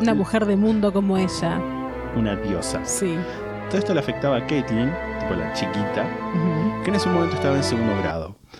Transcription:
Already playing: double bass section A1, cello section A2, harp A2 E3 E4, viola section C4, violin section A4 C5 A5
0.15 viola section A3 E4, harp E4, violin section C5 E5
0.39 viola section E4, violin section A4 C5, harp C5
0.65 viola section D4, harp A4, violin section C5 E5
0.91 viola section C4, harp E4, violin section A4 C5
1.15 double bass section E2, timpani A2, harp A2, bassoon E3, cello section E3, french horn section E4, violin section E4 E5, viola section E4, flute section E4, oboe C5, clarinet E5
1.39 double bass section C2, bassoon C3, cello section C3, harp E3, french horn section C4, violin section C4 C5, flute section C4, viola section C4, clarinet C5
1.65 harp E4
1.89 double bass section B1, bassoon B2, cello section B2, french horn section B3, violin section B3 B4, viola section B3, oboe A4, flute section B4, clarinet B4, harp C5
2.13 double bass section A1, bassoon A2, cello section A2, violin section A3 A4, french horn section A3, viola section A3, harp A4, flute section A4, clarinet A4
2.38 harp E4
2.61 double bass section C2, harp A2, bassoon C3, cello section C3, french horn section C4, violin section C4 C5, viola section C4, flute section C4, oboe E4, clarinet C5
2.85 double bass section B1, bassoon B2, cello section B2, harp E3, violin section B3 B4, french horn section B3, viola section B3, flute section B4, clarinet B4
3.11 harp E4
3.34 double bass section G#1, bassoon G#2, cello section G#2, violin section G#3 G#4, french horn section G#3, viola section G#3, oboe F4, flute section G#4, clarinet G#4, harp D5
3.59 oboe E4, harp B4
3.83 harp E4, oboe G#4
4.07 double bass section C2, cello section C3, harp C3, bassoon A3, french horn section E4, viola section A4 C5, oboe A4, violin section E5 A5, flute section E5, clarinet E5
4.30 harp A3, french horn section C4, violin section C5, clarinet C5
4.55 harp E4
4.77 french horn section B3, violin section B4, oboe B4, clarinet B4, harp C5
5.02 french horn section A3, clarinet A4, violin section A4, harp A4
5.26 harp E4
5.49 double bass section A1, harp A2, cello section A2, french horn section C4, oboe A4, violin section C5, clarinet C5
5.73 harp E3, french horn section B3, clarinet B4, violin section B4
5.97 harp E4
6.19 french horn section A3, violin section A4, clarinet A4, harp C5, oboe C5
6.43 harp A4
6.67 harp E4
6.89 double bass section F#1, cello section F#2, harp F#2, bassoon A3, viola section F#4 D5, french horn section A4, oboe D5, flute section D5, violin section A5, clarinet A5
7.01 viola section A4 F#5, violin section F#5 D6
7.12 harp F#3, bassoon A3, viola section F#4 D5, french horn section F#4, flute section D5, violin section F#5 A5, clarinet F#5
7.24 viola section A4 F#5, violin section F#5 D6
7.35 bassoon A3, viola section F#4 D5, harp F#4, flute section D5, violin section A5
7.47 viola section A4 F#5, violin section F#5 D6
7.57 bassoon A3, french horn section E4, viola section F#4 D5, oboe B4, flute section D5, harp D5, violin section E5 A5, clarinet E5
7.70 viola section A4 F#5, violin section F#5 D6
7.80 bassoon A3, french horn section D4, viola section F#4 D5, harp A4, violin section D5 A5, flute section D5, clarinet D5
7.93 viola section A4 F#5, violin section F#5 D6
8.04 bassoon A3, viola section F#4 D5, harp F#4, flute section D5, violin section A5

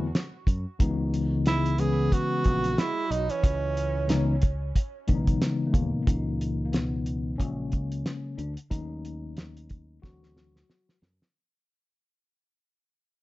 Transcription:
Already playing: fingered electric bass E2, trombone A3, tenor saxophone F#4
0.15 snare, closed hi-hat
0.47 fingered electric bass F#2, kick, closed hi-hat
0.79 fingered electric bass C#2, tine electric piano C#3 E3 G#3 B3 D#4, kick, closed hi-hat
1.14 closed hi-hat
1.46 trombone G#3, tenor saxophone E4, snare, closed hi-hat
1.66 closed hi-hat
1.78 tine electric piano C#3 E3 G#3 B3 C#4, trombone B3, tenor saxophone G#4, closed hi-hat
2.11 trombone B3, tenor saxophone F#4, kick, closed hi-hat
2.44 fingered electric bass A#1, kick, closed hi-hat
2.64 closed hi-hat
2.76 trombone G#3, tenor saxophone E4, snare, closed hi-hat
3.09 fingered electric bass B1, trombone F#3, tenor saxophone D#4, closed hi-hat
3.29 trombone E3, tenor saxophone C#4, closed hi-hat
3.44 fingered electric bass C#2, kick, closed hi-hat
3.77 closed hi-hat
4.08 tine electric piano C#3 E3 G#3 B3 D#4, snare, closed hi-hat
4.42 kick, closed hi-hat
4.76 kick, closed hi-hat
5.07 fingered electric bass B1, tine electric piano C#3 E3 G#3 B3 D4, kick, closed hi-hat
5.15 tine electric piano D#4
5.27 kick, closed hi-hat
5.42 snare, closed hi-hat
5.67 tine electric piano A3
5.73 fingered electric bass D#2, tine electric piano A#2 A#3, kick, closed hi-hat
6.07 fingered electric bass C#2, tine electric piano E3 C#4 D#4, kick, closed hi-hat
6.41 closed hi-hat
6.66 tine electric piano A#3
6.72 tine electric piano B2 B3, snare, closed hi-hat
7.06 closed hi-hat
7.38 fingered electric bass A#1, tine electric piano C#3 F#3 G#3 A#3 C#4, kick, closed hi-hat
7.72 fingered electric bass C#2, kick, closed hi-hat
7.92 closed hi-hat
8.06 snare, closed hi-hat
8.38 fingered electric bass D2, tine electric piano D3 D4, closed hi-hat
8.57 closed hi-hat
8.70 fingered electric bass D#2, tine electric piano D#3 F#3 A3 C#4 D#4, kick, closed hi-hat
9.05 closed hi-hat
9.37 snare, closed hi-hat
9.57 closed hi-hat
9.69 kick, closed hi-hat
10.02 fingered electric bass D2, tine electric piano E3 F#3 C4 F#4, kick, snare
10.23 snare
10.37 snare
10.56 snare
10.70 snare
10.89 snare
11.02 fingered electric bass F#2, snare
11.22 snare

